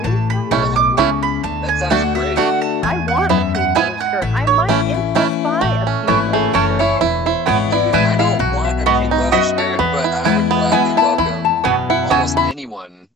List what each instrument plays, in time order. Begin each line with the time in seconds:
0.04 upright bass A1, steel-string acoustic guitar A2, mandolin A5
0.30 mandolin B5
0.51 upright bass B1, steel-string acoustic guitar B2, five-string banjo A3 C#4 E4, mandolin C#6
0.76 mandolin D6
0.97 upright bass C#2, steel-string acoustic guitar C#3, five-string banjo A3 C#4 E4, mandolin C#6
1.23 mandolin B5
1.44 upright bass D2, steel-string acoustic guitar D3, mandolin A5
1.69 mandolin G#5
1.90 steel-string acoustic guitar D3 A3 D4 F#4, five-string banjo A3 D4 F#4, mandolin F#5
2.15 steel-string acoustic guitar D4 F#4, mandolin E5
2.36 steel-string acoustic guitar D3 A3 D4 F#4, five-string banjo A3 D4 F#4, mandolin F#5
2.62 mandolin A5
2.83 upright bass E2, steel-string acoustic guitar E2, mandolin G#5
3.08 mandolin F#5
3.29 steel-string acoustic guitar F#2, five-string banjo B3 E4, mandolin E5
3.55 mandolin F#5
3.75 steel-string acoustic guitar G#2, five-string banjo B3 E4, mandolin G#5
4.00 mandolin F#5
4.22 upright bass A1, steel-string acoustic guitar A2, mandolin E5
4.47 mandolin C#5
4.68 steel-string acoustic guitar E3 A3 C#4 E4, five-string banjo A3 C#4 E4
4.94 steel-string acoustic guitar C#4 E4
5.15 steel-string acoustic guitar E3 A3 C#4 E4, five-string banjo A3 C#4 E4
5.61 upright bass A1, steel-string acoustic guitar A2, five-string banjo A3
5.87 five-string banjo C#4
6.07 upright bass G#1, steel-string acoustic guitar E3 A3 C#4 E4, mandolin A3 E4 C#5 A5, five-string banjo E4, resonator guitar played with a steel bar B4
6.33 five-string banjo A3, resonator guitar played with a steel bar G#4
6.53 upright bass F#1, steel-string acoustic guitar E3 A3 C#4 E4, mandolin A3 E4 C#5 A5, five-string banjo C#4, resonator guitar played with a steel bar A4
6.79 steel-string acoustic guitar C#4 E4, five-string banjo E4, resonator guitar played with a steel bar C#5
7.01 upright bass E1, steel-string acoustic guitar E2, five-string banjo E4, resonator guitar played with a steel bar B4
7.26 five-string banjo E4, resonator guitar played with a steel bar C5
7.46 upright bass G#1, steel-string acoustic guitar E3 G#3 B3 E4, mandolin B3 E4 B4 G#5, five-string banjo B3, resonator guitar played with a steel bar C#5
7.72 steel-string acoustic guitar B3 E4, five-string banjo E4, resonator guitar played with a steel bar D5
7.93 upright bass A1, steel-string acoustic guitar E3 G#3 B3 E4, mandolin B3 E4 B4 G#5, five-string banjo E4, resonator guitar played with a steel bar E5
8.19 five-string banjo E4, resonator guitar played with a steel bar F5
8.39 upright bass B1, steel-string acoustic guitar B2, five-string banjo F#4, resonator guitar played with a steel bar F#5
8.65 resonator guitar played with a steel bar E5
8.86 steel-string acoustic guitar G#2, mandolin B3 F#4 D#5 B5, five-string banjo B3, resonator guitar played with a steel bar D#5
9.11 five-string banjo D#4, resonator guitar played with a steel bar C#5
9.32 steel-string acoustic guitar F#2, mandolin B3 F#4 D#5 B5, five-string banjo F#4, resonator guitar played with a steel bar D#5
9.58 five-string banjo A4, resonator guitar played with a steel bar C#5
9.79 upright bass E2, steel-string acoustic guitar E2, five-string banjo B3, resonator guitar played with a steel bar B4
10.04 five-string banjo E4
10.25 steel-string acoustic guitar E3 G#3 B3 E4, mandolin B3 E4 B4 G#5, five-string banjo E4
10.51 five-string banjo B3
10.71 steel-string acoustic guitar E3 G#3 B3 E4, mandolin B3 E4 B4 G#5, five-string banjo E4, resonator guitar played with a steel bar G#5
10.97 steel-string acoustic guitar B3 E4, five-string banjo E4, resonator guitar played with a steel bar A5
11.18 upright bass E2, steel-string acoustic guitar E2, five-string banjo E4, resonator guitar played with a steel bar B5
11.45 resonator guitar played with a steel bar A5
11.64 upright bass F#2, steel-string acoustic guitar B2, mandolin B3 F#4 E5 G#5, five-string banjo B3, resonator guitar played with a steel bar G#5
11.90 five-string banjo E4, resonator guitar played with a steel bar F#5
12.10 upright bass E2, steel-string acoustic guitar C#3, mandolin B3 F#4 E5 G#5, five-string banjo E4, resonator guitar played with a steel bar G#5
12.37 five-string banjo E4, resonator guitar played with a steel bar B5